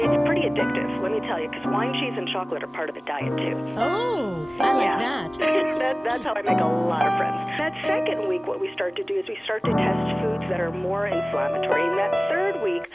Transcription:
Already playing: D2
0.01 C3 D3 D5
0.07 D4 F4
0.59 B3 B4
1.63 C#3 B3 F4 G4
3.20 C3 A#3
3.31 D#4
3.80 F4 F5
4.59 C4 D#4 F4 G4 G5
5.41 D#4 D#5
6.46 B2 G3 A3 D#4 F#4 F#5
7.01 G4 G5
7.84 D#4 D#5
9.64 E2 B2
9.68 G3 A3
9.73 D4 F#4
11.12 E5
11.33 D5
11.53 F#4
11.72 B4
11.93 D5
12.13 E5

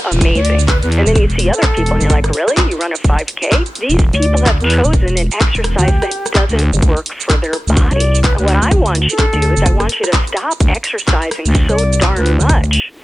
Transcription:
Already playing: downlifter
0.12 E1, closed hi-hat, shaker
0.21 kick, closed hi-hat, shaker
0.35 D2 D5, closed hi-hat, shaker
0.45 open hi-hat
0.59 closed hi-hat, shaker
0.68 B4, kick, clap, closed hi-hat, shaker
0.83 E2 B4, closed hi-hat, shaker
0.92 open hi-hat
1.06 E1, shaker
1.16 kick, closed hi-hat, shaker
1.30 closed hi-hat, shaker
1.39 open hi-hat
1.53 A4, closed hi-hat, shaker
1.63 kick, clap, closed hi-hat, shaker
1.77 E1, closed hi-hat, shaker
1.86 open hi-hat
2.01 G1, closed hi-hat, shaker
2.10 kick, closed hi-hat, shaker
2.24 cross-stick, closed hi-hat, shaker
2.33 open hi-hat
2.48 cross-stick, closed hi-hat, shaker
2.57 kick, clap, closed hi-hat, shaker
2.71 closed hi-hat, shaker
2.81 open hi-hat
2.95 shaker
3.04 E1, kick, closed hi-hat, shaker
3.19 closed hi-hat, shaker
3.28 open hi-hat
3.42 closed hi-hat, shaker
3.52 kick, clap, closed hi-hat, shaker
3.66 closed hi-hat, shaker
3.75 open hi-hat
3.90 E1, closed hi-hat, shaker
3.99 kick, closed hi-hat, shaker
4.13 D2 D5, closed hi-hat, shaker
4.22 open hi-hat
4.37 closed hi-hat, shaker
4.46 kick, clap, closed hi-hat, shaker
4.60 E2 B4, closed hi-hat, shaker
4.70 open hi-hat
4.84 E1, shaker
4.93 kick, closed hi-hat, shaker
5.08 closed hi-hat, shaker
5.17 open hi-hat
5.31 closed hi-hat, shaker
5.41 kick, clap, closed hi-hat, shaker
5.55 E1, closed hi-hat, shaker
5.64 cross-stick, open hi-hat
5.79 D2 G4, closed hi-hat, shaker
5.88 kick, closed hi-hat, shaker
6.02 cross-stick, closed hi-hat, shaker
6.11 open hi-hat
6.26 cross-stick, closed hi-hat, shaker
6.35 kick, clap, closed hi-hat, shaker
6.49 D2, closed hi-hat, shaker
6.59 open hi-hat
6.73 G1, shaker
6.82 D2, kick, closed hi-hat, shaker
6.97 closed hi-hat, shaker
7.06 open hi-hat
7.20 closed hi-hat, shaker
7.30 kick, clap, closed hi-hat, shaker
7.44 closed hi-hat, shaker
7.53 cross-stick, open hi-hat
7.67 D2, closed hi-hat, shaker
7.77 kick, closed hi-hat, shaker
7.91 C2 D5, closed hi-hat, shaker
8.00 open hi-hat
8.15 closed hi-hat, shaker
8.24 B4, kick, clap, closed hi-hat, shaker
8.38 D2 B4, closed hi-hat, shaker
8.48 open hi-hat
8.62 D2, shaker
8.71 kick, closed hi-hat, shaker
8.86 closed hi-hat, shaker
8.95 open hi-hat
9.09 A4, closed hi-hat, shaker
9.19 kick, clap, closed hi-hat, shaker
9.33 D2, closed hi-hat, shaker
9.42 open hi-hat
9.57 F#1, closed hi-hat, shaker
9.66 kick, closed hi-hat, shaker
9.80 cross-stick, closed hi-hat, shaker
9.89 open hi-hat
10.04 cross-stick, closed hi-hat, shaker
10.13 kick, clap, closed hi-hat, shaker
10.27 closed hi-hat, shaker
10.37 open hi-hat
10.51 shaker
10.60 D2, kick, closed hi-hat, shaker
10.75 closed hi-hat, shaker
10.84 open hi-hat
10.98 closed hi-hat, shaker
11.08 kick, clap, closed hi-hat, shaker
11.22 closed hi-hat, shaker
11.31 cross-stick, open hi-hat
11.45 D2, closed hi-hat, shaker
11.55 kick, closed hi-hat, shaker
11.69 C2 D5, closed hi-hat, shaker
11.78 open hi-hat
11.93 closed hi-hat, shaker
12.02 kick, clap, closed hi-hat, shaker
12.16 D2 B4, closed hi-hat, shaker
12.26 open hi-hat
12.40 D2, shaker
12.49 kick, closed hi-hat, shaker
12.64 closed hi-hat, shaker
12.73 open hi-hat

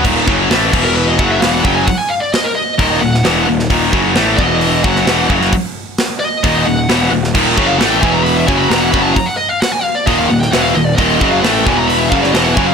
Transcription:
0.05 D#1 D#2 A#2 D#3, kick, crash
0.27 F#1 F#2 C#3 F#3, kick
0.51 A1 A2 E3 A3, snare, open hi-hat
0.73 E1 E2 B2 E3, kick, crash
0.84 A#4
0.96 B4
1.07 D#5
1.18 F#1 F#2 C#3 F#3 F#5, kick
1.31 E5
1.41 E1 E2 B2 E3 F5, snare, open hi-hat
1.52 F#5
1.64 F#1 F#2 C#3 F#3 G5, kick
1.75 G#5
1.87 F#5, kick, open hi-hat
1.99 G#5
2.10 F5
2.21 D5
2.33 D#5, snare, open hi-hat
2.44 A#4
2.55 D#5
2.78 D#1 D#2 A#2 D#3, kick, open hi-hat
3.01 D#1 D#2 A#2 F#5
3.14 snare
3.24 E1 E2 B2 E3, snare, open hi-hat
3.48 D#1 D#2 A#2
3.59 snare
3.70 D#1 D#2 A#2 D#3, kick, open hi-hat
3.92 F#1 F#2 C#3 F#3, kick
4.15 A1 A2 E3 A3, snare, open hi-hat
4.37 E1 E2 B2 E3 D#5, kick
4.61 open hi-hat
4.83 F#1 F#2 C#3 F#3 F#5, kick
4.96 snare
5.07 E1 E2 B2 E3, snare, open hi-hat
5.29 F#1 F#2 C#3 F#3, kick
5.41 snare
5.53 kick, open hi-hat
5.98 snare, open hi-hat
6.20 D#5
6.44 D#1 D#2 A#2 D#3, kick, open hi-hat
6.66 D#1 D#2 A#2 F#5
6.89 E1 E2 B2 E3, snare, open hi-hat
7.12 D#1 D#2 A#2
7.24 snare
7.35 D#1 D#2 A#2 D#3, kick, crash
7.57 F#1 F#2 C#3 F#3, kick
7.67 F5
7.77 A1 A2 E3 A3 F#5, snare, open hi-hat
7.89 G5
8.01 E1 E2 B2 E3 G#5, kick
8.12 A#5
8.23 B5, open hi-hat
8.35 E5
8.47 F#1 F#2 C#3 F#3 G#5, kick
8.57 B5
8.69 E1 E2 B2 E3 A#5, snare, open hi-hat
8.80 F#5
8.91 F#1 F#2 C#3 F#3 B5, kick
9.02 A5
9.14 A#5, kick, open hi-hat
9.26 F#5
9.37 D#5
9.49 F5
9.60 F#5, snare, open hi-hat
9.72 G#5
9.83 F5
9.95 D5
10.06 D#1 D#2 A#2 D#3 D#5, kick, open hi-hat
10.18 F5
10.28 D#1 D#2 A#2 F#5
10.41 G5, snare
10.52 E1 E2 B2 E3 F#5, snare, open hi-hat
10.63 F5
10.74 D#1 D#2 A#2 D#5
10.85 D5
10.96 D#1 D#2 A#2 D#3 D#5, kick, open hi-hat
11.21 F#1 F#2 C#3 F#3, kick
11.31 F5
11.41 A1 A2 E3 A3 F#5, snare, open hi-hat
11.54 G5
11.64 E1 E2 B2 E3 G#5, kick
11.77 A#5
11.88 B5, open hi-hat
11.99 E5
12.10 F#1 F#2 C#3 F#3 F5, kick
12.21 D5, snare
12.33 E1 E2 B2 E3 D#5, snare, open hi-hat
12.44 F#5
12.55 F#1 F#2 C#3 F#3 G#5, kick
12.67 F5

